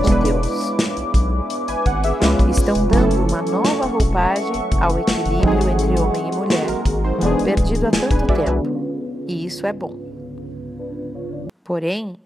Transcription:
Already playing: synth keys B4, ambient pad D6
0.04 sub bass E1, synth keys G#3 B3 D4, ambient pad B4 E5 G#5, kick, closed hi-hat
0.10 synth keys E4 B4
0.25 closed hi-hat
0.43 closed hi-hat
0.61 closed hi-hat
0.79 snare, closed hi-hat
0.97 sub bass B1, closed hi-hat
1.14 sub bass B1, kick, closed hi-hat
1.50 closed hi-hat
1.68 sub bass G#1, synth keys B4 G#5, closed hi-hat
1.86 sub bass G#1, synth keys F#5, kick, closed hi-hat
2.04 synth keys G#4 E5, closed hi-hat
2.20 sub bass C#2, synth keys G#3 B3 C#4 F4 B4, ambient pad C#6, snare, closed hi-hat
2.39 sub bass B1, kick, closed hi-hat
2.57 kick, open hi-hat
2.75 sub bass F1, closed hi-hat
2.90 sub bass F#1, synth keys F#3 A3 C#4, ambient pad A4 E5 F#5, kick, closed hi-hat
2.95 synth keys E4 A4
3.11 closed hi-hat
3.29 closed hi-hat
3.47 closed hi-hat
3.65 snare, closed hi-hat
3.82 sub bass E1, closed hi-hat
4.00 sub bass E1, kick, closed hi-hat
4.36 closed hi-hat
4.54 sub bass F#1, closed hi-hat
4.72 sub bass F#1, kick, closed hi-hat
4.90 closed hi-hat
5.07 sub bass F#1, snare, closed hi-hat
5.25 sub bass F#1, closed hi-hat
5.40 sub bass G#1, synth keys F#3 G#3 C4, ambient pad G#4 D#5 C6, kick
5.46 synth keys D#4 G#4
5.61 closed hi-hat
5.79 closed hi-hat
5.97 closed hi-hat
6.15 closed hi-hat
6.32 closed hi-hat
6.50 synth keys A#3 F#4, snare, closed hi-hat
6.68 sub bass G#1, synth keys A#4, closed hi-hat
6.85 sub bass G#1, kick, closed hi-hat
7.04 synth keys D#4 C5
7.18 sub bass E1, synth keys E3 G#3 B3, ambient pad G#4 D5 E5 B5, closed hi-hat
7.24 synth keys D4 G#4
7.39 sub bass D1, closed hi-hat
7.57 sub bass D1, kick, closed hi-hat
7.75 closed hi-hat
7.93 sub bass D1, synth keys G#5, snare, closed hi-hat
8.11 sub bass D1, synth keys D4 B4, kick, closed hi-hat
8.29 synth keys F#4 D5 E5, kick
8.46 sub bass C2, synth keys D4 B4, closed hi-hat
8.58 synth keys D3, closed hi-hat
8.64 ambient pad C#2 G#2 D3 B4 F5, synth keys B3 C#4
8.69 synth keys D4
8.75 synth keys F4
10.79 synth keys D4 B4
11.15 synth keys F4 C#5
11.33 synth keys F4 D5

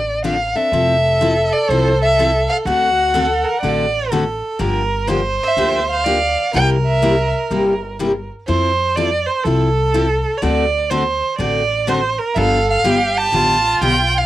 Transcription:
Already playing: upright bass A1, violin D5
0.24 steel-string acoustic guitar D3 F3 C4 D4 A4, violin F5
0.55 steel-string acoustic guitar C4 D4 A4, violin E5
0.71 upright bass F1, steel-string acoustic guitar F3 C4 E4 A4, violin A4
1.21 steel-string acoustic guitar F3 C4 E4 A4
1.53 violin D5
1.69 upright bass C2, steel-string acoustic guitar F3 C4 E4 A4, violin C5
2.02 violin E5
2.19 steel-string acoustic guitar F3 C4 E4 A4
2.49 violin F5
2.65 upright bass D2, steel-string acoustic guitar D3 A3 C4 F#4 A4, violin F#4 F#5
3.14 steel-string acoustic guitar D3 A3 C4 F#4 A4, violin A4
3.43 violin A#4
3.61 upright bass A1, steel-string acoustic guitar D3 A3 C4 F#4 A4, violin D5
4.10 steel-string acoustic guitar D3 A3 C4 F#4 A4, violin A4
4.59 upright bass G1, steel-string acoustic guitar D3 F3 A#3 D4 G4, violin A#4
5.07 steel-string acoustic guitar D3 F3 A#3 D4 G4, violin C5
5.43 violin E5
5.57 upright bass D2, steel-string acoustic guitar D3 F3 A#3 D4 G4
5.91 violin F5
6.04 steel-string acoustic guitar D3 F3 A#3 D4 G4, violin D5
6.51 upright bass C2, steel-string acoustic guitar C3 G3 A#3 E4 G4, violin A#4
6.56 violin G5
6.87 violin E5
7.02 steel-string acoustic guitar C3 G3 A#3 E4 G4
7.51 upright bass G1, steel-string acoustic guitar C3 G3 A#3 E4 G4
7.99 steel-string acoustic guitar C3 G3 A#3 E4 G4
8.47 upright bass F2, steel-string acoustic guitar F3 C4 E4 A4, violin C5
8.96 steel-string acoustic guitar F3 C4 E4 A4, violin D5
9.26 violin C5
9.43 upright bass C2, steel-string acoustic guitar F3 C4 E4 A4, violin A4
9.94 steel-string acoustic guitar F3 C4 E4 A4
10.37 violin C#5
10.42 upright bass D2, steel-string acoustic guitar D3 A3 C4 F#4 A4, violin D5
10.90 steel-string acoustic guitar D3 A3 C4 F#4 A4, violin C5
11.38 upright bass A1, steel-string acoustic guitar D3 A3 C4 F#4 A4, violin D5
11.87 steel-string acoustic guitar D3 A3 C4 F#4 A4, violin C5
12.18 violin A#4
12.34 upright bass G1, steel-string acoustic guitar D3 F3 B3 D4 G4, violin A4 E5 F5
12.70 violin F5
12.84 upright bass G1, steel-string acoustic guitar D3 F3 B3 D4 G4, violin G4
13.17 violin A5
13.32 upright bass A1, steel-string acoustic guitar D3 F3 B3 D4 G4, violin F4
13.81 upright bass B1, steel-string acoustic guitar D3 F3 B3 D4 G4, violin G5
14.18 violin F5

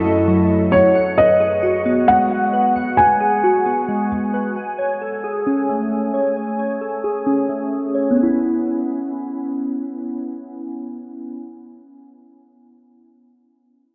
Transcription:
Already playing: ambient pad F#2 F#3 E4 A4, synth keys E4 F#4 F#5 A5, felt piano D#5
0.05 synth keys A3
0.28 synth keys F#3
0.72 felt piano C#5, synth keys F#5
0.95 synth keys F#5
1.18 synth keys B4, felt piano D#5
1.40 synth keys G#4
1.63 synth keys F#4
1.85 synth keys B3
2.08 synth keys G#3, felt piano F#5
2.53 synth keys B4
2.76 synth keys F#5
2.97 synth keys B4, felt piano G#5
3.20 synth keys G#4
3.44 synth keys F#4
3.66 synth keys B3
3.88 synth keys G#3
4.34 synth keys B4
4.56 synth keys G#5
4.78 synth keys C#5
5.01 synth keys A4
5.24 synth keys G#4
5.47 synth keys C#4
5.69 synth keys A3
6.14 synth keys C#5
6.36 synth keys G#5
6.59 synth keys C#5
6.81 synth keys A4
7.04 synth keys G#4
7.27 synth keys C#4
7.49 synth keys A3
7.95 synth keys C#5
8.11 synth keys B3
8.17 synth keys C#4
8.23 synth keys E4

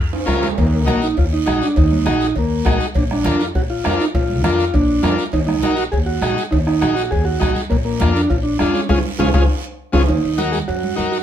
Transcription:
Already playing: upright bass F2
0.13 high timbale
0.26 upright bass C#2, transistor combo organ C#4 F4 A#4, bombo low, bombo rim, high conga, short guiro
0.33 low timbale
0.43 high conga, low timbale, short guiro
0.58 upright bass D#2, transistor combo organ A#3, bombo low, cowbell, high conga, long guiro
0.75 transistor combo organ A#3
0.86 upright bass A#1, transistor combo organ D#4 F#4 A#4, bombo rim, cowbell, high conga, short guiro
1.02 transistor combo organ D#4, short guiro
1.17 upright bass D#2, transistor combo organ F4, bombo low, cowbell, high conga, long guiro
1.33 transistor combo organ D#4
1.46 upright bass A#1, transistor combo organ D#4 F#4 G#4, bombo rim, cowbell, high conga, short guiro
1.62 transistor combo organ D4, short guiro
1.76 upright bass D#2, transistor combo organ D#4, bombo low, cowbell, high conga, long guiro
1.92 high conga
2.05 upright bass A#1, transistor combo organ D#4 F#4 G#4, bombo rim, cowbell, high conga, short guiro
2.21 low conga, short guiro
2.36 upright bass D#2, transistor combo organ A#3, bombo low, cowbell, high conga, long guiro
2.65 upright bass A#1, transistor combo organ D#4 F#4 G#4, bombo low, bombo rim, cowbell, high conga, low conga, short guiro
2.80 short guiro
2.95 upright bass A#1, transistor combo organ D4, bombo low, cowbell, high conga, long guiro
3.10 transistor combo organ D4, bombo rim, high conga
3.24 upright bass F2, transistor combo organ D4 F4 A#4, bombo rim, cowbell, high conga, short guiro
3.40 transistor combo organ F4, short guiro
3.54 upright bass A#1, transistor combo organ F#4, bombo low, cowbell, high conga, long guiro
3.70 transistor combo organ F4
3.84 upright bass F2, transistor combo organ D4 F4 A#4, bombo rim, cowbell, high conga, low timbale, short guiro
4.00 transistor combo organ D#4, short guiro
4.14 upright bass A#1, transistor combo organ F4, bombo low, cowbell, high conga, long guiro
4.30 high conga
4.44 upright bass F2, transistor combo organ D4 F4 A#4, bombo rim, cowbell, high conga, short guiro
4.59 low conga, short guiro
4.73 upright bass A#1, transistor combo organ D4, bombo low, cowbell, high conga, long guiro
5.02 upright bass F2, transistor combo organ D4 F4 A#4, bombo rim, cowbell, high conga, low conga, low timbale, short guiro
5.18 short guiro
5.32 upright bass D#2, transistor combo organ D#4, bombo low, cowbell, high conga, long guiro
5.47 transistor combo organ D#4, bombo rim, high conga
5.62 upright bass A#1, transistor combo organ D#4 F#4 A#4, bombo rim, cowbell, high conga, short guiro
5.76 transistor combo organ F#4, short guiro
5.92 upright bass D#2, transistor combo organ G#4, bombo low, cowbell, high conga, long guiro
6.06 transistor combo organ F#4
6.21 upright bass A#1, transistor combo organ D#4 F#4 G#4, bombo rim, cowbell, high conga, short guiro
6.37 short guiro
6.51 upright bass D#2, transistor combo organ D#4, bombo low, cowbell, high conga, long guiro
6.67 transistor combo organ D#4, bombo rim
6.81 upright bass A#1, transistor combo organ D#4 F#4 G#4, bombo rim, cowbell, high conga, short guiro
6.95 transistor combo organ F#4, short guiro
7.11 upright bass D#2, transistor combo organ G#4, bombo low, cowbell, high conga, long guiro
7.25 transistor combo organ F#4
7.40 upright bass A#1, transistor combo organ D#4 F#4 G#4, bombo low, bombo rim, cowbell, high conga, low conga, short guiro
7.56 high conga, short guiro
7.70 upright bass A#1, transistor combo organ A#3, bombo low, cowbell, high conga, long guiro
7.85 transistor combo organ A#3
8.00 upright bass F2, transistor combo organ D4 F4 A#4, bombo rim, cowbell, high conga, short guiro
8.15 transistor combo organ D4, short guiro
8.30 upright bass A#1, transistor combo organ F4, bombo low, cowbell, high conga, long guiro
8.43 transistor combo organ D4
8.59 upright bass F2, transistor combo organ D4 F4 G#4, bombo rim, cowbell, high conga, short guiro
8.74 transistor combo organ C#4, high conga, short guiro
8.89 upright bass C#2, transistor combo organ G#3 C#4 F4 G#4, bombo low, high conga, high timbale, long guiro
9.19 upright bass C#2, transistor combo organ G#3 C#4 F4 G#4, bombo low, high conga, high timbale, long guiro
9.34 upright bass C#2, transistor combo organ G#3 C#4 F4 G#4, bombo low, high conga, high timbale, long guiro
9.93 upright bass C#2, transistor combo organ G#3 C#4 F4 G#4, bombo low, high conga, high timbale, long guiro
10.08 upright bass D#2, transistor combo organ D#4, cowbell, high conga, long guiro
10.24 upright bass D#2
10.38 transistor combo organ D#4 F#4 A#4, cowbell, high conga, short guiro
10.52 transistor combo organ G#4, high conga, short guiro
10.68 upright bass F#2, transistor combo organ F#4, cowbell, high conga, long guiro
10.83 high conga
10.96 upright bass F#2, transistor combo organ D#4 F#4 A#4, cowbell, high conga, short guiro
11.12 transistor combo organ F#4, short guiro

